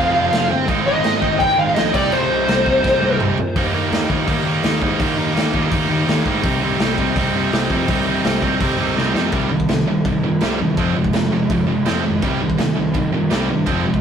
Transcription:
Already playing: F1 F2 C3 F3 G#3 C4 F4 F5
0.13 F1 F3 G#3 C4 F4
0.32 F1, snare, crash
0.50 G1
0.68 G#1 G#2 D#3 G#3 C4 D#4, kick, crash
0.86 G#1 D#5
1.04 G#1, snare, crash
1.21 G#2 D#3 G#3 C4 D#4, kick
1.39 G#1 G#2 D#3 G5, kick, crash
1.44 G#3
1.58 G#1 F5
1.74 A#1 G#2 D#3 G#3 C4 D#5, snare, crash
1.78 D#4
1.93 C2 C3 G3 C4 D#4 D5, kick, crash
2.12 C2 C5, crash
2.31 C2
2.47 C2 C3 G3 C4 D#4, snare, crash
2.65 C3 G3 C4, kick
2.84 C2, kick, snare
3.01 C2 C3 G3 C4 D#4, high tom
3.20 C2, mid tom
3.38 A#2, floor tom
3.56 D#2 D#3 G3 A#3 D#4, kick, open hi-hat
3.74 D#3 G3 A#3 D#4
3.91 D#2 D#3 G3 A#3 D#4, snare, open hi-hat
4.10 D#2 D#3 G3 A#3 D#4, kick
4.27 D#2 D#3 G3 A#3 D#4, kick, open hi-hat
4.44 D#2 D#3 G3 A#3 D#4
4.63 D#2 D#3 G3 A#3 D#4, snare, open hi-hat
4.81 G#2 D#3 G3 A#3 D#4, kick
4.98 D#2 D#3 G3 A#3 D#4, kick, open hi-hat
5.17 D#3 G3 A#3 D#4
5.34 D#2 D#3 G3 A#3 D#4, snare, open hi-hat
5.53 D#2 D#3 G3 A#3 D#4, kick
5.71 D#2 D#3 G3 A#3 D#4, kick, open hi-hat
5.89 D#2 D#3 G3 A#3 D#4
6.07 D#2 D#3 G3 A#3 D#4, snare, open hi-hat
6.26 G#2 D#3 G3 A#3 D#4, kick
6.43 C2 C3 G3 C4 D#4, kick, open hi-hat
6.63 C3 G3 C4 D#4
6.79 C2 C3 G3 C4 D#4, snare, open hi-hat
6.98 C2 C3 G3 C4 D#4, kick
7.16 C2 C3 G3 C4 D#4, kick, open hi-hat
7.34 C2 C3 G3 C4 D#4
7.53 C2 C3 G3 C4 D#4, snare, open hi-hat
7.70 F2 C3 G3 C4 D#4, kick
7.88 C2 C3 G3 C4 D#4, kick, open hi-hat
8.06 C3 G3 C4 D#4
8.24 C2 C3 G3 C4 D#4, snare, open hi-hat
8.42 C2 C3 G3 C4 D#4, kick
8.60 C2 C3 G3 C4 D#4, kick, open hi-hat
8.78 C2 C3 G3 C4 D#4
8.96 C2 C3 G3 C4 D#4, snare
9.13 F2 C3 G3 C4 D#4, snare
9.32 C2 C3 D#3 G3 C4, kick, crash
9.50 C3 D#3 G3
9.60 kick
9.68 C2 C3 D#3 G3, snare, crash
9.87 C2 C3 D#3 G3
10.05 D#2 C3 D#3 G3, kick, crash
10.23 A#2 C3 D#3 G3
10.41 C2 C3 D#3 G3 C4, snare, crash
10.60 E2 C3 D#3 G3
10.77 F1 F2 C3 F3 G#3 C4, kick, crash
10.95 F1 F2 C3 F3 G#3
11.04 kick
11.13 F1 F2 C3 F3 G#3, snare, crash
11.31 F1 F2 C3 F3 G#3
11.50 F1 F2 C3 F3 G#3, kick, crash
11.67 F1 F2 C3 F3 G#3
11.86 F1 F2 C3 F3 G#3 C4, snare, crash
12.05 G#1 F2 C3 F3 G#3
12.22 C2 C3 D#3 G3 C4, kick, crash
12.41 C3 D#3 G3
12.50 kick
12.58 C2 C3 D#3 G3, snare, crash
12.75 C2 C3 D#3 G3
12.94 D#2 C3 D#3 G3, kick, crash
13.12 A#2 C3 D#3 G3
13.30 C2 C3 D#3 G3, snare, crash
13.34 C4
13.49 G2 C3 D#3 G3
13.66 F1 F2 C3 F3 G#3 C4, kick, crash
13.85 F1 F2 C3 F3 G#3
13.94 kick

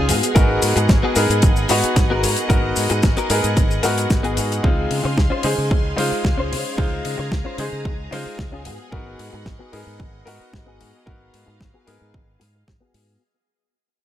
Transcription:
Already playing: C#2 G#4
0.08 G#2 B3 F#4 G#4 D#5 F#5, open hi-hat, shaker
0.23 closed hi-hat, shaker
0.35 G#1 B3 D#4 F#4 A#4, kick, closed hi-hat, shaker
0.62 G#2, open hi-hat, shaker
0.76 G#2, muted clean electric guitar stroke, closed hi-hat, shaker
0.89 G#1, muted clean electric guitar stroke, kick, snare, closed hi-hat, shaker
1.03 B3 F#4 G#4
1.16 G#2 B3 D#4 G#4 A#4, open hi-hat, shaker
1.30 G#2, closed hi-hat, shaker
1.42 G#1, muted clean electric guitar stroke, kick, closed hi-hat, shaker
1.56 shaker
1.69 G#2 B3 D#4 F#4, muted clean electric guitar stroke, open hi-hat, shaker
1.83 muted clean electric guitar stroke, muted fingered electric bass stroke, closed hi-hat, shaker
1.96 G#1, kick, snare, closed hi-hat, shaker
2.10 B3 F#4 A#4
2.23 G#2, open hi-hat, shaker
2.36 closed hi-hat, shaker
2.49 G#1 B3 D#4 F#4 A#4, kick, closed hi-hat, shaker
2.76 G#2, open hi-hat, shaker
2.90 G#2, muted clean electric guitar stroke, closed hi-hat, shaker
3.03 G#1, muted clean electric guitar stroke, kick, snare, closed hi-hat, shaker
3.17 B3 F#4 A#4, closed hi-hat, shaker
3.30 G#2 B3 D#4 G#4 A#4, open hi-hat, shaker
3.44 G#2, closed hi-hat, shaker
3.56 G#1, muted clean electric guitar stroke, kick, closed hi-hat, shaker
3.71 shaker
3.83 G#2 B3 D#4 F#4 A#4, muted clean electric guitar stroke, snare, open hi-hat, shaker
3.97 muted clean electric guitar stroke, closed hi-hat, shaker
4.10 G#1, kick, snare, closed hi-hat, shaker
4.23 B3 F#4 G#4, closed hi-hat
4.37 G#2, open hi-hat, shaker
4.52 closed hi-hat, shaker
4.63 C#2 G#3 C4 D#4 F4 G#4 F5 C6, kick
4.91 C#3, open hi-hat
5.04 C#3, muted clean electric guitar stroke
5.17 C#2, muted clean electric guitar stroke, kick, snare
5.30 C#4 F4 C5
5.43 C#3 G#3 D#4 G#4 C5, open hi-hat
5.58 C#3
5.70 C#2, muted clean electric guitar stroke, kick
5.97 C#3 G#3 D#4 F4 C5, muted clean electric guitar stroke, open hi-hat
6.11 muted clean electric guitar stroke, muted fingered electric bass stroke
6.25 C#2, kick, snare
6.38 C#4 F4 C5
6.52 C#3, open hi-hat
6.77 C#2 G#3 D#4 F4 C5 A#5, kick
7.05 C#3, open hi-hat
7.18 C#3, muted clean electric guitar stroke
7.31 C#2, muted clean electric guitar stroke, kick, snare
7.45 C#4 F4 C5
7.58 C#3 G#3 D#4 G#4 C5, open hi-hat
7.73 C#3
7.85 C#2, muted clean electric guitar stroke, kick
8.11 C#3 G#3 D#4 F4 C5, muted clean electric guitar stroke, snare, open hi-hat
8.25 muted clean electric guitar stroke, muted fingered electric bass stroke
8.39 C#2, kick, snare
8.52 C#4 F4 G#4
8.65 G#2 B3 F#4 G#4 D#5 F#5, open hi-hat
8.92 G#1 B3 D#4 F#4 A#4, kick
9.19 G#2, open hi-hat
9.33 G#2, muted clean electric guitar stroke
9.46 G#1, muted clean electric guitar stroke, kick, snare
9.59 B3 F#4 G#4
9.72 G#2 B3 D#4 G#4 A#4, open hi-hat
9.87 G#2
9.99 G#1, muted clean electric guitar stroke, kick
10.25 G#2 B3 D#4 F#4 A#4, muted clean electric guitar stroke, open hi-hat
10.40 muted clean electric guitar stroke, muted fingered electric bass stroke
10.53 G#1, kick, snare
10.66 B3 F#4 G#4
10.80 G#2 F5, open hi-hat
11.06 G#1 B3 D#4 F#4 A#4, kick
11.34 G#2, open hi-hat
11.47 G#2, muted clean electric guitar stroke
11.60 muted clean electric guitar stroke, kick, snare
11.74 B3 F#4 G#4
11.87 G#2 B3 D#4 G#4 A#4, open hi-hat
12.02 G#2
12.14 G#1, muted clean electric guitar stroke, kick
12.40 G#2, muted clean electric guitar stroke, snare, open hi-hat
12.54 muted clean electric guitar stroke
12.68 kick, snare
12.80 B3 F#4 G#4
12.94 G#2, open hi-hat

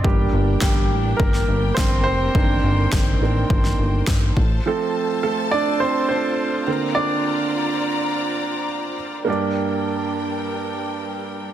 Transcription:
0.04 G1 G3 A#3 D4 G4 A#4 G5, kick
0.33 G1
0.60 G1 G3 G4, kick, snare, clap
0.90 A1
1.17 G1 A#3 A#4, kick
1.34 snare
1.48 G1
1.74 G1 C4 C5, kick, snare
1.79 clap
2.04 F1 C4 C5
2.35 G1 D#3 A#3 D4 C5, kick
2.63 G1
2.92 G1, kick, snare, clap
3.21 A1 D#3 A#3 D4
3.50 G1, kick
3.65 snare
3.79 G1
4.07 G1, kick, snare, clap
4.37 A1 F4 A4 A5, kick
4.66 F3 A3 C4 A4
5.23 A3 A4
5.51 D4 D5
5.80 C4 C5
6.09 C4 C5
6.67 D3 A#3 C4 D5 A#5
6.95 D4 D5
9.25 G2 G3 A#3 D4 G4 A#4 G5
9.30 D5

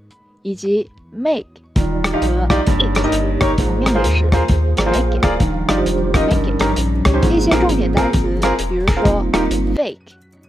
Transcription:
1.75 D#1 D#3 G3 D#4 F4 D5, kick, closed hi-hat
2.04 G4 D5, cross-stick, closed hi-hat
2.13 D#4 F4 G4 F5
2.21 A#1, closed hi-hat
2.50 D#4 F4 G4 D5, kick, cross-stick, closed hi-hat
2.67 G1 G2 A#3 D#4 G4 C#5, kick, closed hi-hat
2.95 A#4 C#5, cross-stick, closed hi-hat
3.04 D#4 G4 A#4 D#5
3.12 G1, closed hi-hat
3.41 G1 D#4 G4 A#4 C#5, kick, cross-stick, closed hi-hat
3.58 G#1 G#2 A#3 F4 G#4 C5, kick, closed hi-hat
3.86 A#4 C5, cross-stick, closed hi-hat
3.95 F4 G#4 A#4 C5
4.04 D#2, closed hi-hat
4.32 F4 G#4 A#4 C5, kick, cross-stick, closed hi-hat
4.48 D#2, kick, closed hi-hat
4.77 G#1 A#4 D5 G5 G#5, cross-stick, closed hi-hat
4.86 F4 G#4 A#4 C5
4.94 A#1 F5 G5, closed hi-hat
5.23 D1 F4 G#4 A#4 C5 D5 F5, kick, cross-stick, closed hi-hat
5.39 D#1 D#3 F3 G3 D4, kick, closed hi-hat
5.69 G1 D#4 F4 G4 D5 D#5, cross-stick, closed hi-hat
5.77 F4 G4 C5
5.86 F1, closed hi-hat
6.14 C#4 D#4 F4 G4 A#4 D#5, kick, cross-stick, closed hi-hat
6.30 G1 G2 F3 G3 C#4, kick, closed hi-hat
6.60 G#1 C#4 D#4 G4 A#4, cross-stick, closed hi-hat
6.76 A#1, closed hi-hat
7.05 C#2 G4 C#5, kick, cross-stick, closed hi-hat
7.14 C#4 D#4 G4 C5
7.21 G#1 G#2 F3 A#3 C4 F4 G#4, kick, closed hi-hat
7.51 A#1 C4 F4 G#4 A#4, cross-stick, closed hi-hat
7.68 G#1, closed hi-hat
7.97 C4 F4 G#4 A#4, kick, cross-stick, closed hi-hat
8.13 G1 F3 A#3 C4, kick, closed hi-hat
8.42 C4 F4 G#4 A#4, cross-stick, closed hi-hat
8.59 E1, closed hi-hat
8.88 G#4 A#4, kick, cross-stick, closed hi-hat
8.97 C4 F4 G#4 A#4
9.05 F1 G3 A#3 C4 D#4 F4, kick, closed hi-hat
9.33 D#1 D#4 F4 G4 A#4, cross-stick, closed hi-hat
9.50 G1, closed hi-hat

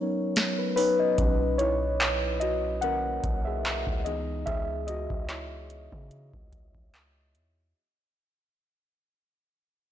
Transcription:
Already playing: F#3 B3 C#4 D#4 C#5
0.36 snare, closed hi-hat
0.58 B4
0.76 D#4 B4 C#5, open hi-hat
0.99 D#5
1.18 B1 A#2 F#3 C#4, kick, closed hi-hat
1.58 E4 C#5, closed hi-hat
2.01 clap, closed hi-hat
2.40 F#4 D#5, closed hi-hat
2.81 D#3 A#3 C#4 A#4 F#5, closed hi-hat
3.24 B1, kick, closed hi-hat
3.45 G#4 E5
3.65 clap, closed hi-hat
3.87 C#2, kick
4.04 E3 B3 D#4 G#4 D#5, closed hi-hat
4.46 C#2 G#4 E5, kick, closed hi-hat
4.87 F#4 D#5, closed hi-hat
5.10 C#2, kick
5.28 E4 C#5, clap, closed hi-hat
5.70 closed hi-hat
5.92 C#3, kick
6.11 closed hi-hat
6.34 C#2, kick
6.52 kick, closed hi-hat
6.75 kick
6.94 clap, closed hi-hat
7.35 E2, closed hi-hat

